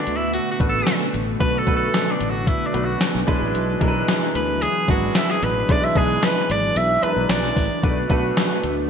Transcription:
0.00 1.40 B2 medium
0.00 3.24 D3 medium
0.00 0.60 A3 medium
0.00 1.38 A3 medium
0.00 3.24 B3 medium
0.00 0.18 D4 medium
0.00 0.60 D4 medium
0.00 0.60 F#4 medium
0.00 0.60 B4 medium
0.07 0.37 D2 medium
0.07 closed hi-hat medium
0.16 0.33 E4 medium
0.34 0.50 F#4 medium
0.34 closed hi-hat medium
0.51 0.59 F#4 medium
0.60 0.80 A1 medium
0.60 1.16 A3 medium
0.60 1.17 D4 medium
0.60 1.17 F#4 medium
0.60 1.17 B4 medium
0.60 kick medium
0.60 closed hi-hat medium
0.69 0.94 A4 medium
0.87 snare loud
0.87 closed hi-hat medium
1.14 1.34 A1 medium
1.14 closed hi-hat medium
1.39 1.61 B1 medium
1.39 2.17 B2 medium
1.39 7.79 F#3 medium
1.39 1.59 A3 medium
1.39 1.59 D4 medium
1.39 1.59 F#4 medium
1.39 1.60 B4 loud
1.39 1.59 B4 medium
1.39 kick loud
1.39 closed hi-hat medium
1.58 1.76 A4 medium
1.66 1.87 B1 medium
1.66 2.42 A3 medium
1.66 2.42 D4 medium
1.66 2.43 F#4 medium
1.66 2.43 B4 medium
1.66 kick medium
1.66 closed hi-hat medium
1.76 2.13 A4 medium
1.94 snare medium
1.94 closed hi-hat medium
2.11 2.31 D4 medium
2.21 2.51 A1 medium
2.21 closed hi-hat medium
2.30 2.49 F#4 medium
2.47 2.68 E4 medium
2.47 kick medium
2.47 closed hi-hat medium
2.66 2.86 D4 medium
2.73 2.94 B1 medium
2.73 3.27 A3 medium
2.73 3.25 D4 medium
2.73 3.28 F#4 medium
2.73 3.26 B4 medium
2.73 closed hi-hat medium
2.85 3.11 F#4 medium
3.01 snare loud
3.01 closed hi-hat medium
3.15 3.25 B1 medium
3.27 3.38 B1 medium
3.27 4.04 B2 medium
3.27 7.79 E3 medium
3.27 3.70 G#3 medium
3.27 3.70 D4 medium
3.27 7.79 D4 medium
3.27 3.71 E4 medium
3.27 3.71 B4 loud
3.27 kick loud
3.27 closed hi-hat medium
3.41 3.51 A1 medium
3.55 3.75 B1 medium
3.55 closed hi-hat medium
3.80 4.01 B1 medium
3.80 4.56 G#3 medium
3.80 4.56 D4 medium
3.80 4.57 E4 medium
3.80 3.88 A#4 medium
3.80 kick medium
3.80 closed hi-hat medium
3.88 4.60 B4 medium
4.08 snare loud
4.08 closed hi-hat medium
4.35 4.65 D2 medium
4.35 4.63 B4 medium
4.35 closed hi-hat medium
4.62 4.89 G#4 medium
4.62 closed hi-hat loud
4.88 5.09 G#1 medium
4.88 5.45 G#3 medium
4.88 5.45 D4 medium
4.88 5.45 E4 medium
4.88 5.18 F#4 medium
4.88 5.46 B4 medium
4.88 kick loud
4.88 closed hi-hat medium
5.15 5.32 E4 medium
5.15 snare loud
5.15 closed hi-hat medium
5.31 5.45 G#4 medium
5.42 5.62 A1 medium
5.42 6.19 B2 medium
5.42 5.73 B4 medium
5.42 closed hi-hat medium
5.69 5.89 B1 medium
5.69 5.88 G#3 medium
5.69 5.88 D4 medium
5.69 5.88 E4 medium
5.69 5.88 B4 medium
5.69 5.85 D5 loud
5.69 kick loud
5.69 closed hi-hat medium
5.84 5.99 E5 loud
5.96 6.16 B1 loud
5.96 6.71 G#3 medium
5.96 6.71 D4 medium
5.96 6.72 E4 medium
5.96 6.25 G#4 medium
5.96 6.72 B4 medium
5.96 kick medium
5.96 closed hi-hat medium
6.23 6.53 B4 medium
6.23 snare loud
6.23 closed hi-hat medium
6.49 6.69 G#1 medium
6.49 6.79 D5 medium
6.49 closed hi-hat medium
6.76 6.96 B1 loud
6.76 7.05 E5 loud
6.76 closed hi-hat loud
7.03 7.59 G#3 medium
7.03 7.59 D4 medium
7.03 7.60 E4 medium
7.03 7.10 A#4 medium
7.03 7.32 B4 medium
7.03 muted fretless electric bass stroke soft
7.03 closed hi-hat medium
7.10 7.63 B4 medium
7.16 7.26 B1 medium
7.29 7.50 B1 medium
7.29 8.10 D5 medium
7.29 snare loud
7.29 closed hi-hat medium
7.57 7.67 A1 medium
7.57 kick medium
7.57 open hi-hat medium
7.82 8.03 B1 medium
7.82 8.60 B2 medium
7.82 8.02 A3 medium
7.82 8.89 A3 medium
7.82 8.89 B3 medium
7.82 8.02 D4 medium
7.82 8.89 D4 medium
7.82 8.02 F#4 medium
7.82 8.02 B4 medium
7.82 kick loud
7.82 closed hi-hat medium
8.09 8.30 B1 medium
8.09 8.85 A3 medium
8.09 8.86 D4 medium
8.09 8.86 F#4 medium
8.09 8.86 B4 medium
8.09 kick medium
8.09 closed hi-hat medium
8.37 snare loud
8.37 closed hi-hat medium
8.64 8.89 D2 medium
8.64 closed hi-hat medium

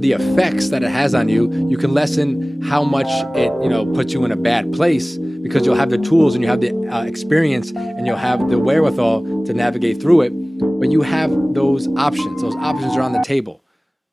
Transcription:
0.00 0.15 G3 medium
0.00 0.15 C4 medium
0.00 0.15 D#4 medium
0.00 0.19 A4 medium
0.18 1.13 G3 medium
0.18 1.12 C4 medium
0.18 1.14 D#4 medium
0.18 1.14 C5 medium
1.12 3.61 E3 medium
1.12 3.62 C4 medium
1.12 3.62 D4 medium
1.12 2.99 A#4 medium
2.71 3.01 A#5 medium
3.03 3.33 C5 soft
3.03 3.19 E5 medium
3.03 3.19 G5 medium
3.20 3.33 E5 medium
3.35 3.51 A4 medium
3.35 3.51 C5 medium
3.35 3.64 D5 medium
3.53 3.82 G4 soft
3.53 3.73 A#4 soft
3.66 5.51 F3 medium
3.66 5.52 C4 medium
3.66 5.52 D#4 medium
3.66 3.74 A4 medium
3.74 5.55 A#4 medium
5.55 6.19 G#3 medium
5.55 6.19 B3 medium
5.55 6.19 F#4 medium
5.55 6.19 A#4 medium
6.18 8.35 G3 medium
6.18 8.36 A#3 medium
6.18 8.36 F4 medium
6.18 6.26 G#4 medium
6.27 8.40 A4 medium
7.76 8.06 F5 medium
8.08 8.37 G5 medium
8.39 10.57 G3 medium
8.39 10.57 C4 medium
8.39 10.58 D#4 medium
8.39 10.58 A4 medium
8.39 8.69 A5 medium
10.61 11.24 G3 medium
10.61 11.23 C4 medium
10.61 11.24 D#4 soft
10.61 11.25 A4 medium
11.24 13.24 F#3 medium
11.24 13.24 C4 medium
11.24 13.24 D4 medium
11.24 13.24 D#4 medium
11.24 12.80 A#4 medium
12.19 12.49 C6 medium
12.52 12.67 A#5 medium
12.69 12.82 A5 medium
12.82 12.99 F#5 medium
13.00 13.14 G5 medium
13.15 13.24 F#5 medium

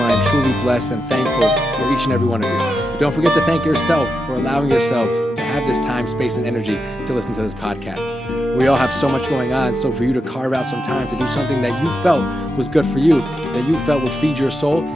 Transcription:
0.09 0.75 G2 medium
0.09 0.26 A#3 medium
0.09 0.25 D#5 medium
0.26 0.43 A#3 medium
0.26 0.42 D5 medium
0.44 0.97 A#2 soft
0.44 0.75 A3 medium
0.44 0.97 D4 soft
0.44 0.97 G4 soft
0.44 0.74 C5 medium
0.78 1.41 D3 medium
1.11 1.25 A#3 medium
1.11 1.37 A#3 soft
1.11 1.37 D4 soft
1.11 1.37 G4 soft
1.11 1.25 D5 medium
1.25 1.41 A3 medium
1.25 1.41 C5 medium
1.41 1.57 C4 medium
1.41 1.56 D#5 medium
1.45 2.08 C3 medium
1.56 1.73 A#3 medium
1.56 1.73 D5 medium
1.73 2.05 A3 medium
1.73 2.05 C5 medium
1.78 2.29 C4 soft
1.78 2.29 D#4 soft
1.78 2.30 G4 soft
2.09 2.72 G2 medium
2.42 2.57 A3 medium
2.42 2.68 C4 soft
2.42 2.68 D#4 soft
2.42 2.68 G4 medium
2.42 2.57 C5 medium
2.58 3.19 F3 medium
2.58 3.20 A#4 medium
2.75 3.38 A#2 medium
3.07 3.59 A#3 soft
3.07 3.59 D4 soft
3.07 3.60 G#4 medium
3.25 3.70 A#3 medium
3.25 3.70 D5 medium
3.39 4.03 F2 medium
3.72 3.98 A#3 soft
3.72 5.00 A#3 medium
3.72 3.99 D4 soft
3.72 3.99 G#4 medium
3.72 5.00 D5 medium
4.05 4.68 D#3 medium
4.37 4.89 A#3 soft
4.37 4.90 D#4 soft
4.37 4.90 G4 medium
4.71 5.34 A#2 medium
4.71 5.32 A#3 medium
5.02 5.29 A#3 soft
5.02 5.29 D#4 soft
5.02 5.29 G4 medium
5.36 5.99 D3 medium
5.36 6.63 A3 medium
5.67 6.20 A3 soft
5.67 6.20 D4 soft
5.67 6.20 F#4 soft
6.00 6.64 A2 medium
6.33 6.59 A3 soft
6.33 6.60 D4 soft
6.33 6.60 F#4 soft
6.65 7.29 C3 medium
6.65 7.61 G3 medium
6.98 7.50 C4 soft
6.98 7.51 D#4 soft
6.98 7.51 G4 soft
7.32 7.95 G2 soft
7.64 7.90 C4 soft
7.64 7.90 D#4 soft
7.64 7.90 G4 soft
7.96 8.60 A#2 soft
7.96 8.60 A#3 medium
8.28 8.80 A#3 soft
8.28 8.81 D4 soft
8.28 8.81 F4 soft
8.60 9.25 F2 medium
8.60 8.76 C4 medium
8.76 9.10 D4 medium
8.94 9.20 A#3 soft
8.94 9.20 D4 soft
8.94 9.20 F4 soft
9.09 9.24 A#3 medium
9.25 9.89 D#3 soft
9.25 9.86 A3 medium
9.58 10.10 G3 soft
9.58 10.10 D#4 soft
9.58 10.10 G4 soft
9.91 10.53 A#2 soft
10.24 10.49 A#3 soft
10.24 10.49 D#4 soft
10.24 10.49 G4 soft
10.55 11.18 D3 medium
10.55 10.87 C4 medium
10.87 11.38 A3 soft
10.87 11.21 C4 medium
10.87 11.39 D4 soft
10.87 11.39 F#4 soft
11.19 11.81 A2 soft
11.19 11.35 D4 medium
11.36 11.69 D#4 medium
11.51 11.77 A3 soft
11.51 11.77 D4 soft
11.51 11.77 F#4 soft
11.70 11.83 C4 medium
11.83 12.45 G2 medium
11.83 12.44 A#3 medium
12.15 12.66 G3 soft
12.15 12.67 A#3 soft
12.15 12.67 D4 soft
12.48 13.10 D3 soft
12.80 13.05 G3 soft
12.80 13.06 A#3 soft
12.80 13.06 D4 soft
13.11 13.74 D#3 medium
13.11 13.18 A#3 medium
13.19 13.24 A#3 soft
13.26 13.31 A#3 medium
13.33 13.36 A#3 medium
13.37 13.44 A#3 medium
13.43 13.94 A#3 soft
13.43 13.53 A#3 soft
13.43 13.94 D#4 soft
13.43 13.94 G4 soft
13.54 13.60 A#3 medium
13.61 13.69 A#3 soft
13.74 14.37 A#2 medium
13.74 14.04 C4 medium
14.06 14.32 D#3 soft
14.06 14.32 A#3 soft
14.06 14.95 D4 medium
14.06 14.32 G4 soft
14.40 14.95 D3 soft
14.71 14.95 A3 soft
14.71 14.95 D4 soft
14.71 14.95 F#4 soft

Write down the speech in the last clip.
and I am truly blessed and thankful for each and every one of you. But don't forget to thank yourself for allowing yourself to have this time, space, and energy to listen to this podcast. We all have so much going on, so for you to carve out some time to do something that you felt was good for you, that you felt would feed your soul,